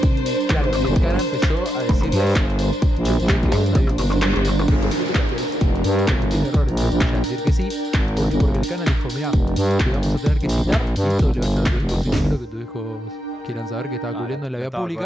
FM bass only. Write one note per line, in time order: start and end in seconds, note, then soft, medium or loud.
0.87 0.95 G1 loud
0.96 1.18 G1 loud
2.12 2.34 G2 loud
2.36 2.71 G1 medium
2.96 3.17 A#1 loud
3.20 3.50 A#1 loud
4.68 4.90 G1 loud
5.61 5.83 F1 medium
5.84 6.06 G2 medium
6.08 6.43 G1 medium
6.68 6.89 A#1 loud
6.92 7.22 A#1 loud
7.94 8.29 G#1 medium
8.31 8.39 G1 loud
8.40 8.62 G1 loud
9.33 9.55 F1 loud
9.56 9.78 G2 loud
9.80 10.15 G1 medium
10.41 10.62 A#1 loud
10.64 10.95 A#1 loud
10.96 11.18 G2 medium
11.19 11.31 G#1 medium
11.34 11.78 G1 medium
11.80 12.01 F1 loud
12.03 12.11 G1 medium
12.12 12.34 G1 loud